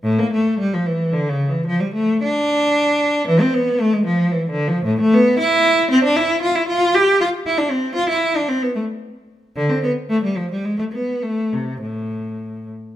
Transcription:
\new Staff \with { instrumentName = "Cello" } { \time 3/4 \key a \minor \tempo 4 = 113 a,16 bes16 a8 g16 f16 e8 \tuplet 3/2 { d8 cis8 e8 } | f16 g16 a8 d'2 | e16 c'16 b8 a16 gis16 f8 \tuplet 3/2 { e8 d8 f8 } | a,16 a16 b8 e'4 c'16 d'16 e'8 |
f'16 e'16 f'8 g'8 f'8 e'16 d'16 c'8 | f'16 e'8 d'16 c'16 b16 a8 r4 | d16 c'16 b8 a16 g16 f16 g16 gis16 a16 b8 | a8 c8 a,4. r8 | }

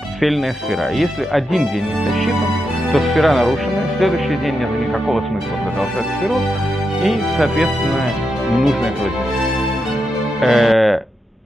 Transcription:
<<
  \new Staff \with { instrumentName = "Violin section" } { \time 6/8 \key g \major \tempo 4. = 68 e''8 g''4 e''8 d''8 e''16 g''16 | a''8 b''4 a''8 g''8 g''8 | d''4. r4. | g''8 a''4 g''4 fis''8 |
g''8 b''4 e''8 d''8 e''16 fis''16 | g''8 a''4 fis''8 d''8 e''16 fis''16 | }
  \new Staff \with { instrumentName = "Violin section" } { \time 6/8 \key g \major r4 <a' c''>8 r4 <a' c''>8 | <fis' a'>4. <g' b'>4. | <g' b'>4. <fis' a'>4 r8 | <g' b'>8 <g' b'>8 <g' b'>8 <g' b'>8 <g' b'>8 <g' b'>8 |
<g' b'>8 <g' b'>8 <g' b'>8 <g' c''>8 <g' c''>8 <g' c''>8 | <a' c''>4. <a' c''>4. | }
  \new Staff \with { instrumentName = "Viola section" } { \time 6/8 \key g \major << { r4 e'8 r4 e'8 | d'4. b4. | b8. c'8. d'4~ d'16 r16 | d'8 d'8 d'8 d'8 d'8 d'8 |
e'8 e'8 e'8 e'8 e'8 e'8 | e'4. d'4. | } \\ { r4 a8 r4 a8 | a4. e4. | g4. a4 r8 | g8 g8 g8 g8 g8 g8 |
g8 g8 g8 g8 g8 g8 | c'4. a4. | } >> }
  \new Staff \with { instrumentName = "Cello section" } { \clef bass \time 6/8 \key g \major g,4. g,4. | fis,4. e,4. | d,4. d,4 r8 | b,4. g,4. |
e,4. c,4. | c,4. d,4. | }
  \new Staff \with { instrumentName = "Double bass section" } { \clef bass \time 6/8 \key g \major g,,4. g,,4. | fis,,4. e,,4. | d,4. d,4 r8 | b,,4. g,,4. |
e,,4. c,4. | c,4. d,4. | }
>>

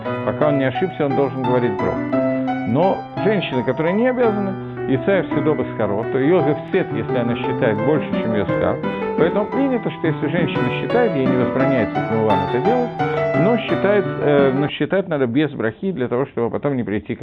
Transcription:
<<
  \new Staff \with { instrumentName = "Grand piano" } { \time 6/8 \key e \minor \tempo 4. = 57 << { dis''8 e''8 fis''8 g''8 a''8 b''8 | e''8 fis''8 g''8 gis''8 ais''8 b''8 | g''4. b''4. | g''4. a''4.~ |
a''4. b''4. | b'8 cis''8 d''8 e''8 fis''8 a''8 | g''8 fis''16 e''16 e''8 d''4. | } \\ { b'4. g'8. fis'16 e'16 d'16 | c'4. e'4. | g'8. fis'16 e'16 d'16 dis'8. e'16 fis'16 g'16 | e'8 fis'8 g'8 a'8 c''8 d''8 |
bis'8 b'16 a'16 a'8 g'4. | fis'8. e'16 d'16 b16 cis'16 d'16 e'16 a'16 g'16 fis'16 | e'8 ais'8 g'8 fis'8. e'16 fis'16 g'16 | } >> }
  \new Staff \with { instrumentName = "Grand piano" } { \clef bass \time 6/8 \key e \minor b,4. e8 cis8 b,8 | c4. cis4. | b,4. b,4. | e8. d16 c16 b,16 c16 d16 e16 g16 fis16 e16 |
dis8 g8 fis8 e8. d16 e16 fis16 | d8 e8 fis8 e8 d8 cis8 | e8 d8 cis8 b,8 d8 fis8 | }
>>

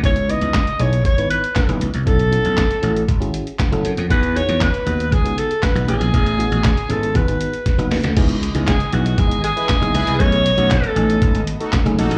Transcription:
<<
  \new Staff \with { instrumentName = "Alto saxophone" } { \time 4/4 \key cis \minor \tempo 4 = 118 cis''8 dis''4 cis''8 cis''8 b'4 r8 | a'2 r2 | b'8 cis''8 b'4 gis'8 a'8 b'8 gis'8~ | gis'4. a'8 b'4. r8 |
r4 gis'8 fis'8 gis'8 gis'4. | cis''4 a'4. r4. | }
  \new Staff \with { instrumentName = "Analog polysynth" } { \time 4/4 \key cis \minor r1 | r1 | r1 | r1 |
r2 r8. <e' gis' b'>16 r8 <e' gis' b'>8 | r2 r8. <dis' fis' a'>16 r8 <dis' fis' a'>8 | }
  \new Staff \with { instrumentName = "FM electric piano" } { \time 4/4 \key cis \minor <b dis' e' gis'>16 r16 <b dis' e' b'>8 r8 <b dis' e' gis'>16 r8 <b dis' e' b'>8 r8 <b dis' e' b'>16 r8 | <cis' e' fis' a'>16 r16 <cis' e' fis' a'>8 r8 <cis' e' fis' a'>16 r8 <cis' e' fis' gis'>8 r8 <cis' e' fis' a'>16 r8 | <b dis' fis' gis'>16 r16 <b dis' fis' gis'>8 r8 <b dis' fis' b'>16 r8 <b dis' fis' gis'>8 r8 <b dis' fis' b'>16 <b cis' e' gis'>8~ | <b cis' e' gis'>16 r16 <b cis' e' fis'>8 r8 <b cis' e' gis'>16 r16 <b dis' fis' gis'>16 <b dis' fis' gis'>8 r8 <b dis' fis' b'>16 r8 |
<b dis' e' gis'>16 r8 <b dis' e' gis'>16 r8 <b dis' e' gis'>8. r4 <b dis' e' gis'>16 r8 | <a cis' dis' gis'>16 r8 <a cis' dis' fis'>16 r8 <a cis' dis' gis''>8. r4 <a cis' dis' gis'>16 r8 | }
  \new Staff \with { instrumentName = "String section" } { \clef bass \time 4/4 \key cis \minor << { r1 | r1 | r1 | r1 |
<cis b dis''>1~ | <cis b dis''>1 | } \\ { r1 | r1 | r1 | r1 |
<e gis>1 | <fis a>1 | } >> }
  \new Staff \with { instrumentName = "Slap bass" } { \clef bass \time 4/4 \key cis \minor cis,8. cis,8 r16 b,,8 gis,,8 r8. fis,,16 cis,16 bis,,16 | b,,8. b,,8 r16 a,,8 gis,,8 r8. fis,,16 fis,16 eis,16 | e,8. e,8 r16 dis,8 cis,8 r8. b,,16 a,,16 ais,,16 | a,,8. a,,8 r16 gis,,8 gis,,8 r8. fis,,16 dis,16 d,16 |
cis,8. cis,8 r16 b,,8 gis,,8 r8. fis,,16 cis,16 bis,,16 | b,,8. b,,8 r16 a,,8 gis,,8 r8. fis,,16 ais,,16 a,,16 | }
  \new DrumStaff \with { instrumentName = "Drums" } \drummode { \time 4/4 <hh bd>16 hh16 hh16 hh16 <hc hh bd sn>16 hh16 hh16 hh16 <hh bd>16 hh16 hh16 hh16 <hc hh bd sn>16 hh16 hh16 hh16 | <hh bd>16 hh16 hh16 hh16 <hc hh bd sn>16 hh16 hh16 hh16 <hh bd>16 hh16 hh16 hh16 <hc hh bd sn>16 hh16 hh16 hh16 | <hh bd>16 hh16 hh16 hh16 <hc hh bd sn>16 hh16 hh16 hh16 <hh bd>16 hh16 hh16 hh16 <hc hh bd sn>16 hh16 hh16 hh16 | <hh bd>16 hh16 hh16 hh16 <hc hh bd sn>16 hh16 hh16 hh16 <hh bd>16 hh16 hh16 hh16 <hh bd sn>16 hh16 <hho sn>16 <hh sn>16 |
<cymc hh bd>16 hh16 hh16 hh16 <hc hh bd sn>16 hh16 hh16 hh16 <hh bd>16 hh16 hh16 hh16 <hc hh bd sn>16 hh16 hh16 hh16 | <hh bd>16 hh16 hh16 hh16 <hc hh bd sn>16 hh16 hh16 hh16 <hh bd>16 hh16 hh16 hh16 <hc hh bd sn>16 hh16 hh16 hh16 | }
>>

